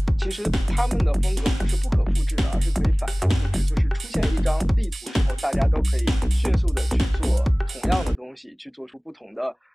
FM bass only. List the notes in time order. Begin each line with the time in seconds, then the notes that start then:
Already playing: F#1
0.45 E1
0.68 F#1
0.91 F#1
1.14 F#1
1.60 F#1
1.92 F#1
2.06 F#1
2.53 F#1
2.76 F#1
3.22 F#2
3.54 F#1
4.14 E1
4.37 F#1
4.60 F#1
5.15 F#1
5.53 F#1
5.62 B1
5.76 B1
6.22 B1
6.45 B1
6.91 B1
7.23 B1
7.83 A1
8.06 B1